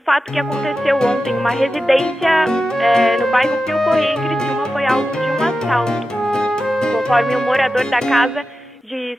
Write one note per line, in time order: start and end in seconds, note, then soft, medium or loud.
0.28 0.64 C#3 medium
0.28 0.78 G#4 medium
0.52 0.63 G#3 medium
0.52 0.63 C#4 soft
0.52 0.63 F4 medium
0.76 1.13 G#2 soft
0.76 1.24 C#5 medium
1.01 1.11 G#3 medium
1.01 1.12 C#4 medium
1.01 1.12 F4 medium
1.25 1.61 A#2 medium
1.25 1.48 C5 medium
1.49 1.60 A#3 medium
1.49 1.60 C#4 soft
1.49 1.61 F4 medium
1.49 1.66 A#4 medium
1.67 1.75 F#4 soft
1.74 2.10 F2 medium
1.74 2.10 F4 medium
1.99 2.09 A#3 soft
1.99 2.09 C#4 soft
1.99 2.10 F4 medium
2.22 2.58 F#2 medium
2.22 2.73 F#4 medium
2.47 2.57 A#3 medium
2.47 2.58 C#4 soft
2.47 2.58 F#4 medium
2.70 3.07 C#3 medium
2.70 3.22 C#5 loud
2.95 3.05 A#3 medium
2.95 3.06 C#4 soft
2.95 3.06 F#4 medium
3.18 3.55 G#2 medium
3.18 3.68 C5 medium
3.43 3.54 C4 medium
3.43 3.54 D#4 soft
3.43 3.55 G#4 soft
3.67 4.04 G#2 medium
3.67 4.18 D#5 medium
3.92 4.03 C4 soft
3.92 4.03 D#4 soft
3.92 4.04 G#4 medium
4.16 4.53 C#3 medium
4.16 4.69 G#4 medium
4.40 4.51 C#4 medium
4.40 4.52 F4 soft
4.40 4.52 G#4 medium
4.65 5.02 G#2 medium
4.65 5.15 C#5 medium
4.89 5.00 C#4 medium
4.89 5.01 F4 soft
4.89 5.01 G#4 medium
5.13 5.50 D#3 medium
5.13 5.38 C5 medium
5.38 5.49 A#3 medium
5.38 5.49 D#4 soft
5.38 5.50 G4 medium
5.38 5.66 A#4 medium
5.61 5.97 A#2 medium
5.61 5.99 F4 medium
5.87 5.97 A#3 medium
5.87 5.97 D#4 medium
5.87 5.98 G4 medium
6.10 6.46 G#2 medium
6.10 6.62 G#4 medium
6.33 6.44 C4 soft
6.33 6.45 D#4 medium
6.33 6.45 G#4 medium
6.58 6.94 G#2 medium
6.58 7.09 C5 medium
6.81 6.92 C4 medium
6.81 6.93 D#4 medium
6.81 6.93 G#4 medium
7.05 7.41 C#3 medium
7.05 7.79 C#5 medium
7.30 7.41 C#4 medium
7.30 7.41 F4 soft
7.30 7.41 G#4 medium
7.55 7.90 G#2 medium
7.77 7.88 C#4 medium
7.77 7.88 F4 medium
7.77 7.89 G#4 medium
8.01 8.24 C#4 medium
8.01 8.24 F4 medium
8.01 8.24 G#4 medium
8.01 8.25 F5 medium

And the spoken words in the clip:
fato que aconteceu ontem. Uma residência é, no bairro Pio Correia, em Criciúma, foi alvo de um assalto. Conforme o morador da casa, de